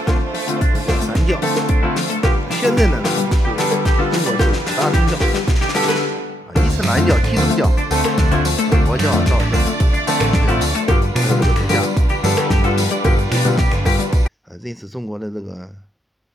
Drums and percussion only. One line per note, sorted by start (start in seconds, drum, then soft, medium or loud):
0.07 kick loud
0.07 snare medium
0.07 closed hi-hat medium
0.07 cowbell medium
0.35 open hi-hat loud
0.48 closed hi-hat medium
0.61 kick loud
0.61 closed hi-hat medium
0.75 open hi-hat medium
0.88 kick medium
0.88 snare medium
0.88 open hi-hat loud
0.88 cowbell medium
1.01 closed hi-hat medium
1.15 kick loud
1.15 snare medium
1.15 closed hi-hat medium
1.42 open hi-hat loud
1.55 snare medium
1.55 closed hi-hat medium
1.55 cowbell medium
1.69 kick loud
1.69 closed hi-hat medium
1.96 snare medium
1.96 open hi-hat loud
2.10 closed hi-hat medium
2.23 kick loud
2.23 snare medium
2.23 closed hi-hat medium
2.23 cowbell loud
2.51 snare medium
2.51 open hi-hat loud
2.65 closed hi-hat medium
2.77 kick loud
2.77 snare medium
2.77 closed hi-hat medium
3.04 snare medium
3.04 open hi-hat loud
3.04 cowbell medium
3.18 closed hi-hat medium
3.31 kick loud
3.31 snare medium
3.31 closed hi-hat medium
3.58 snare medium
3.58 open hi-hat loud
3.71 closed hi-hat medium
3.71 cowbell loud
3.85 kick loud
3.85 snare medium
3.85 closed hi-hat medium
4.12 snare medium
4.12 open hi-hat loud
4.26 closed hi-hat medium
4.39 kick loud
4.39 snare medium
4.39 closed hi-hat medium
4.39 cowbell loud
4.53 snare medium
4.67 snare medium
4.67 open hi-hat loud
4.80 snare medium
4.80 closed hi-hat medium
4.94 kick loud
4.94 snare loud
4.94 closed hi-hat medium
5.07 snare medium
5.07 open hi-hat medium
5.20 kick medium
5.20 snare medium
5.20 open hi-hat loud
5.20 cowbell medium
5.34 snare medium
5.34 closed hi-hat medium
5.48 kick loud
5.48 snare loud
5.48 closed hi-hat medium
5.55 snare medium
5.61 snare medium
5.69 snare medium
5.75 snare loud
5.75 open hi-hat loud
5.82 snare loud
5.88 snare medium
5.88 closed hi-hat medium
5.88 cowbell loud
5.95 snare loud
6.56 kick loud
6.56 closed hi-hat medium
6.56 tambourine soft
6.56 cowbell medium
6.56 crash medium
6.70 closed hi-hat soft
6.70 tambourine soft
6.83 finger snap medium
6.83 open hi-hat loud
6.83 tambourine medium
6.97 closed hi-hat medium
6.97 tambourine soft
7.09 kick loud
7.09 snare loud
7.09 closed hi-hat medium
7.09 tambourine soft
7.24 finger snap medium
7.24 closed hi-hat soft
7.24 tambourine soft
7.36 open hi-hat loud
7.36 tambourine medium
7.36 cowbell medium
7.51 closed hi-hat medium
7.51 tambourine soft
7.64 kick loud
7.64 closed hi-hat medium
7.64 tambourine soft
7.77 closed hi-hat soft
7.77 tambourine soft
7.91 open hi-hat loud
7.91 tambourine medium
8.04 finger snap medium
8.04 closed hi-hat medium
8.04 tambourine soft
8.04 cowbell medium
8.18 kick loud
8.18 snare loud
8.18 closed hi-hat medium
8.18 tambourine soft
8.31 closed hi-hat soft
8.31 tambourine soft
8.45 open hi-hat loud
8.45 tambourine medium
8.59 closed hi-hat medium
8.59 tambourine soft
8.72 kick loud
8.72 closed hi-hat medium
8.72 tambourine soft
8.72 cowbell loud
8.85 closed hi-hat soft
8.85 tambourine soft
8.99 finger snap medium
8.99 open hi-hat loud
8.99 tambourine medium
9.12 closed hi-hat medium
9.12 tambourine soft
9.26 kick loud
9.26 snare loud
9.26 closed hi-hat medium
9.26 tambourine soft
9.39 finger snap medium
9.39 closed hi-hat soft
9.39 tambourine soft
9.53 kick medium
9.53 open hi-hat loud
9.53 tambourine medium
9.53 cowbell medium
9.67 closed hi-hat medium
9.67 tambourine soft
9.80 kick loud
9.80 closed hi-hat medium
9.80 tambourine soft
9.94 closed hi-hat soft
9.94 tambourine soft
10.07 open hi-hat loud
10.07 tambourine medium
10.20 finger snap medium
10.20 closed hi-hat medium
10.20 tambourine soft
10.20 cowbell medium
10.33 kick loud
10.33 snare loud
10.33 closed hi-hat medium
10.33 tambourine soft
10.48 closed hi-hat soft
10.48 tambourine soft
10.61 open hi-hat loud
10.61 tambourine medium
10.75 closed hi-hat medium
10.75 tambourine soft
10.88 kick loud
10.88 closed hi-hat medium
10.88 tambourine soft
10.88 cowbell loud
11.02 closed hi-hat soft
11.02 tambourine soft
11.16 finger snap medium
11.16 open hi-hat loud
11.16 tambourine medium
11.29 closed hi-hat medium
11.29 tambourine soft
11.42 kick loud
11.42 snare loud
11.42 closed hi-hat medium
11.42 tambourine soft
11.56 finger snap medium
11.56 closed hi-hat soft
11.56 tambourine soft
11.69 open hi-hat loud
11.69 tambourine medium
11.69 cowbell medium
11.83 closed hi-hat medium
11.83 tambourine soft
11.97 kick loud
11.97 closed hi-hat medium
11.97 tambourine soft
12.09 closed hi-hat soft
12.09 tambourine soft
12.24 open hi-hat loud
12.24 tambourine medium
12.37 finger snap medium
12.37 closed hi-hat medium
12.37 tambourine soft
12.37 cowbell loud
12.50 kick loud
12.50 snare loud
12.50 closed hi-hat medium
12.50 tambourine soft
12.64 closed hi-hat soft
12.64 tambourine soft
12.78 open hi-hat loud
12.78 tambourine medium
12.90 closed hi-hat medium
12.90 tambourine soft
13.04 kick loud
13.04 closed hi-hat medium
13.04 tambourine soft
13.04 cowbell loud
13.18 closed hi-hat soft
13.18 tambourine soft
13.32 finger snap medium
13.32 open hi-hat loud
13.32 tambourine medium
13.45 closed hi-hat medium
13.45 tambourine soft
13.58 kick loud
13.58 snare loud
13.58 closed hi-hat medium
13.58 tambourine soft
13.72 finger snap medium
13.72 closed hi-hat soft
13.72 tambourine soft
13.85 kick medium
13.85 open hi-hat loud
13.85 tambourine medium
13.85 cowbell medium
14.00 closed hi-hat medium
14.00 tambourine soft
14.13 kick loud
14.13 closed hi-hat medium
14.13 tambourine soft